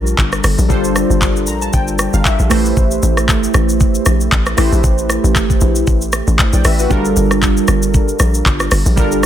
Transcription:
Already playing: A#1 G3 D4 F4 A4 A#4
0.07 shaker
0.18 G1, kick, clap, shaker
0.32 cross-stick, shaker
0.44 G1, cross-stick, open hi-hat, shaker
0.58 A#1, shaker
0.69 G1 G3 D4 F4 A4 C5, kick, shaker
0.84 shaker
0.96 cross-stick, shaker
1.10 G1, shaker
1.22 kick, clap, shaker
1.36 shaker
1.47 A#1 A#5, shaker
1.62 A5, shaker
1.73 G1 G5, kick, shaker
1.88 shaker
1.99 cross-stick, shaker
2.13 G1 F5, shaker
2.25 E5, kick, clap, shaker
2.39 A#1, shaker
2.50 A1 A3 E4 G4 B4 C5, cross-stick, open hi-hat, shaker
2.65 shaker
2.77 A1, kick, shaker
2.91 shaker
3.03 A1, shaker
3.17 cross-stick, shaker
3.29 kick, clap, shaker
3.43 shaker
3.54 A1, cross-stick, shaker
3.69 shaker
3.80 kick, shaker
3.95 shaker
4.06 A#1, cross-stick, shaker
4.20 shaker
4.32 A1, kick, clap, shaker
4.46 cross-stick, shaker
4.57 A1 A3 E4 G4 B4 C5, cross-stick, open hi-hat, shaker
4.72 A#1, shaker
4.84 A1, kick, shaker
4.98 shaker
5.10 cross-stick, shaker
5.24 A1, shaker
5.35 kick, clap, shaker
5.50 kick, shaker
5.61 A#1, shaker
5.76 shaker
5.87 A1, kick, shaker
6.01 shaker
6.13 cross-stick, shaker
6.27 A1, shaker
6.39 kick, clap, shaker
6.53 A#1 D5 G5, shaker
6.65 A1 B4 E5, cross-stick, open hi-hat, shaker
6.79 F#4 B4, shaker
6.90 G1 G3 D4 F4 A4 A#4, kick, shaker
7.05 shaker
7.16 G1, shaker
7.31 cross-stick, shaker
7.42 kick, clap, shaker
7.57 shaker
7.68 G1, cross-stick, shaker
7.83 shaker
7.94 kick, shaker
8.08 shaker
8.19 A#1, cross-stick, shaker
8.34 shaker
8.46 G1, kick, clap, shaker
8.60 cross-stick, shaker
8.71 G1, cross-stick, open hi-hat, shaker
8.86 A#1, shaker
8.96 G1 G3 D4 F4 A4 A#4, kick, shaker
9.12 shaker

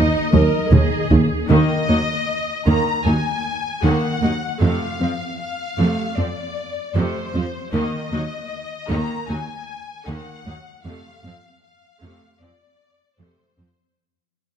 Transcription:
Already playing: D#4 D#5
0.33 D#2 F#3 A#4, taiko high
0.72 D#2 D#3 G#4, taiko mid
1.11 D#2 D#4, taiko low
1.50 D#2 D#3 A#3 D#5
1.89 D#2 F#3 A#3 D#4
2.67 D#2 D#3 A#3 A#5
3.05 D#2 F#3 A#3 D#4 G#5
3.83 D#2 D#3 A#3 F#5
4.22 D#2 F#3 A#3 D#4
4.62 F2 C3 F3 A3 F5
5.01 F2 F3 C4
5.39 F5
5.79 F2 C3 F3 A3
6.17 F2 F3 C4 D5
6.95 F2 C3 F3 A3 C5
7.35 F2 F3 C4
7.74 D#2 D#3 A#3 D#5
8.13 D#2 F#3 A#3 D#4
8.90 D#2 D#3 A#3 A#5
9.29 D#2 F#3 A#3 D#4 G#5
10.07 D#2 D#3 A#3 F#5
10.46 D#2 F#3 A#3 D#4
10.85 F2 C3 F3 A3 F5
11.24 F2 F3 C4
11.63 F5
12.02 F2 C3 F3 A3
12.41 F2 F3 C4 D5
13.19 F2 C3 F3 A3 C5
13.58 F2 F3 C4

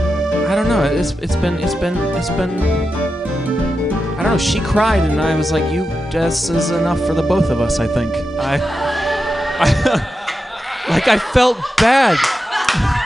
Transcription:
Already playing: D2 D5
0.00 D3 F3 C4 D4 A4
0.31 D3 F3 C4 D4 A4
0.64 A1 D3 F3 C4 D4 A4
0.85 C4 D4 A4
0.97 D3 F3 C4 D4 A4
1.29 E2 E3 A#3 D4 G4 A#4
1.62 E3 A#3 D4 E4 G4 C5
1.94 A#1 E3 A#3 D4 G4 D5
2.13 A#4 F5
2.28 E3 A#3 D4 G4
2.49 A#3 D4 G4
2.58 D2 D3 F3 C4 D4 G4 A4 E5
2.92 D3 F3 C4 D4 F4 A4 D5
3.24 C2 D3 F3 C4 E4 C5
3.28 D4 A4
3.44 C4 A4
3.58 A#1 D3 F3 C4 D4 A4
3.78 C4 D4 A4
3.90 A1 C#3 E3 A3 A#3 C#4 G4
4.21 A#1 C#3 E3 C#4 A#4
4.25 A3 C#4 G4
4.55 C#2 C#3 E3 A3 C#4 E4 G4 C#5
4.76 G4 E5
4.89 D2 C#3 E3 A3 C#4 G4
5.09 A3 C#4 G4 A4 F5
5.22 D#2 D#3 A#3 C#4 G4 A#4 G5
5.56 D#3 A#3 C#4 G4 A#4
5.88 A#1 D#3 A#3 C#4 G4 A#4
6.21 D#3 A#3 C#4 G4 A#4
6.42 C#4 G4 A#4
6.53 D2 D3 F3 C4 D4 F4 D5
6.57 A4

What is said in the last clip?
I don't know. It's it's been it's been it's been. I don't know. She cried, and I was like, "You, this is enough for the both of us." I think. I, I like I felt bad.